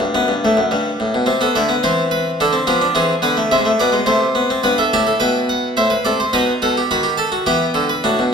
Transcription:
harpsichord
0.00 G2
0.14 F#2 B3
0.28 G2
0.45 A2 A3
0.57 F#2
0.71 G2 G3
1.00 A2
1.14 B2
1.26 C3 C4
1.41 B3 A4
1.55 D3 A3 D5
1.69 B3
1.83 E3 C4 C5
2.11 B4
2.40 D3 D4 A4
2.53 C4
2.67 F3 B3 G4
2.81 D4
2.95 E3 C4 G#4
3.22 D3 B3 B4
3.37 A3
3.51 C3 G#3 E5
3.65 A3
3.80 B2 B3 D5
3.92 G#3
4.06 C3 A3 C5
4.35 B3
4.50 C4
4.63 G2 B3 B4
4.78 A4 E5
4.93 A2 E4 G4 A5
5.07 A4
5.20 B2 B4 G5
5.49 F#5
5.77 A2 C5 E5
5.90 B4
6.05 C3 A4 D5
6.20 C5
6.33 B2 D#4 B4 D#5
6.62 B2 A4 F#5
6.77 G4
6.91 D#3 F#4 B5
7.03 G4
7.17 A4 A5
7.32 F#4
7.46 E3 B3 G4 G5
7.74 D3 A4
7.89 B4
8.04 A2 D4 F#4
8.19 B2

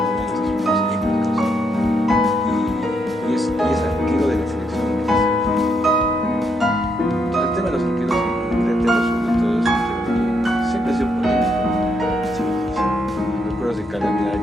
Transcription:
grand piano
Already playing: G#2 F#3 B3 D#4 G#4 B4 D#5 G#5 B5
0.30 F#3 B3 D#4
0.66 G2 D#5 A#5 D#6
1.01 G3 A#3 D#4
1.38 C#5 C#6
1.74 G3 A#3 D#4
2.08 G#2 B4 G#5 B5
2.47 F#3 B3 D#4
2.83 A#4 A#5
3.21 F#3 B3 D#4
3.59 D#2 G#4 D#5 G#5
3.98 F#3 B3 D#4
4.71 F#3 B3 D#4
5.08 G#2 B4 G#5 B5
5.47 G#3 B3 D#4
5.84 D#5 B5 D#6
6.23 G#3 B3 D#4
6.60 G#2 F5 B5 F6
6.99 F3 B3 F4
7.34 D#5 D#6
7.73 F3 B3 F4
8.11 A#1 C#5 A#5 C#6
8.51 F3 A#3 F4
8.87 F5 C#6 F6
9.28 F3 A#3 F4
9.66 A#1 G#5 C#6 G#6
10.06 F#3 A#3 C#4
10.45 F#5 C#6 F#6
10.85 F#3 A#3 C#4
11.23 B1 F#4 D#5 F#5
11.64 F#3 G#3 D#4
12.00 A#4 F#5 A#5
12.39 F#3 G#3 D#4
12.76 C2 C5 G#5 C6
13.16 F#3 G#3 D#4
14.01 F#3 G#3 D#4 G#4 G#5

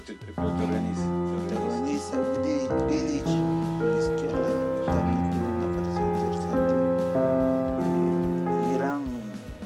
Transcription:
grand piano
0.38 F2
0.97 F3
1.56 G#4
2.13 C4
2.70 C2
3.26 E3
3.80 A#4
4.34 C4
4.88 F2
5.41 F3
5.96 G#4
6.53 C4
7.15 C3
7.78 F3
8.46 G#4

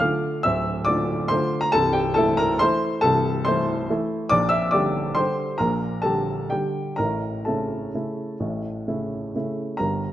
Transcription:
upright piano
0.00 D3 A3 F4 F5 F6
0.43 D1 D2 E5 E6
0.85 D3 A3 F4 D5 D6
1.28 D3 A3 F4 C5 C6
1.61 A#5
1.72 C1 C2 A4 A5
1.93 G4 G5
2.14 E3 A3 E4 A4 A5
2.37 A#4 A#5
2.59 E3 A3 E4 C5 C6
3.01 C1 C2 A4 A5
3.45 E3 A3 E4 C5 C6
3.90 E3 A3 E4
4.29 A#1 A#2 D5 D6
4.49 E5 E6
4.71 D3 G3 G4 D5 D6
5.15 D3 G3 G4 C5 C6
5.58 A#1 A#2 A#4 A#5
6.02 D3 G3 G4 A4 A5
6.50 D3 G3 G4 G5
6.96 A1 A2 A#4 A#5
7.45 C#3 A3 E4 A4 A5
7.95 C#3 A3 E4
8.40 A1 A2
8.88 C#3 A3 E4
9.36 C#3 A3 E4
9.77 G1 G2 A#4 A#5

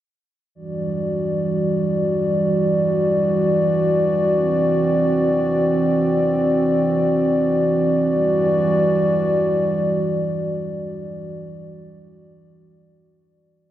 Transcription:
analog synth pad
0.55 E3 G3 F#4 D5
4.33 C4
8.11 E3 G3 F#4 D5

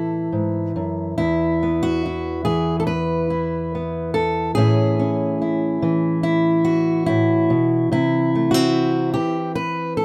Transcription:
steel-string acoustic guitar
Already playing: A2 E3 E4 A4
0.32 G#2
0.76 F#2
1.18 E2 E4
1.63 B3
1.83 F#4
2.06 E4
2.45 E3 G#4
2.80 A4
2.87 B4
3.30 E4
3.75 B3
4.14 A4
4.55 A2 E3 C#4 E4 G#4
4.99 C#4
5.42 E4
5.82 E3
6.23 E4
6.65 F#4
7.06 A2 E4
7.50 B2
7.92 C3 E4
8.35 A3
8.51 C4 F#4
9.14 E3 G4
9.55 B4
9.97 A4

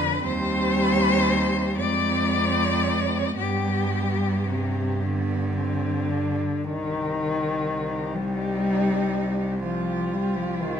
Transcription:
cello
Already playing: D3 D4 B4
0.21 D#2 G3 C4 C5
1.77 F2 G#3 C4 D5
3.38 G2 G3 B3 G4
4.48 C3
5.02 D3 B3
5.58 C4
6.11 D4
6.64 C2 D#3 D#4
6.89 G4
7.13 D#4
7.39 G4
7.64 D#4
7.90 G4
8.14 G3 D#4
8.39 G4
8.65 D#4
8.90 G4
9.15 D#4
9.38 G4
9.63 F3 F4
9.87 G4
10.12 G3 F4
10.35 F3 G4
10.60 D#3 F4

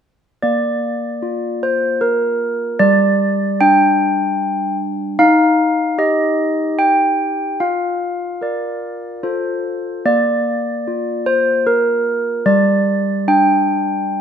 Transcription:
handbells
0.42 A#3 D5
1.22 F4
1.63 C5
2.01 A#4
2.79 G3 D5
3.61 D4 G5
5.19 D#4 F5
5.98 G4 D#5
6.79 G5
7.60 F4 F5
8.41 A#4 D5
9.23 F4 A4 C5
10.05 A#3 D5
10.88 F4
11.26 C5
11.67 A#4
12.46 G3 D5
13.28 D4 G5

